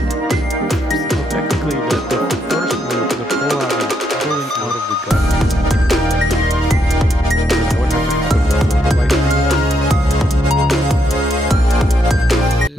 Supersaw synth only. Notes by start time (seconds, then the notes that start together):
Already playing: D#4 A#4 D5 F5 C6
0.21 D#4 A#4 D5 F5 A#5
0.30 D#4 A#4 D5 F5 G5
0.50 D#4 A#4 D5 F5 G5
0.81 D#4 A#4 D5 F5 G5
1.21 D#4 A#4 D5 F5 G5
1.50 D#4 A#4 D5 F5 C6
1.81 D#4 A#4 D5 F5 A#5
1.91 C#4 G#4 C5 D#5 F5
2.11 C#4 G#4 C5 D#5 F5
2.41 C#4 G#4 C5 D#5 F5
2.71 C#4 G#4 C5 D#5 F5
2.91 C#4 G#4 C5 D#5 F5
3.21 C#4 G#4 C5 D#5 F5
3.51 C#4 G#4 C5 D#5 F5
3.70 C#4 G#4 C5 D#5 F5
3.91 C#4 G#4 C5 D#5 F5
4.11 C#4 G#4 C5 D#5 F5
5.11 D#4 A#4 D5 F5 G5
5.31 D#4 A#4 D5 F5 G5
5.61 D#4 A#4 D5 F5 G5
6.01 D#4 A#4 D5 F5 G5
6.30 D#4 A#4 D5 F5 C6
6.61 D#4 A#4 D5 F5 A#5
6.70 D#4 A#4 D5 F5 G5
6.90 D#4 A#4 D5 F5 G5
7.21 D#4 A#4 D5 F5 G5
7.61 D#4 A#4 D5 F5 G5
7.90 D#4 A#4 D5 F5 C6
8.21 D#4 A#4 D5 F5 A#5
8.30 C#4 G#4 C5 D#5 F5
8.51 C#4 G#4 C5 D#5 F5
8.81 C#4 G#4 C5 D#5 F5
9.21 C#4 G#4 C5 D#5 F5
9.50 C#4 G#4 C5 D#5 A#5
9.81 C#4 G#4 C5 D#5 G#5
9.90 C#4 G#4 C5 D#5 F5
10.10 C#4 G#4 C5 D#5 F5
10.41 C#4 G#4 C5 D#5 F5
10.81 C#4 G#4 C5 D#5 F5
11.10 C#4 G#4 C5 D#5 F5
11.30 C#4 G#4 C5 D#5 F5
11.50 A#3 G#4 C5 D5 G5
11.70 A#3 G#4 C5 D5 G5
12.01 A#3 G#4 C5 D5 F5
12.41 A#3 G#4 C5 D5 G5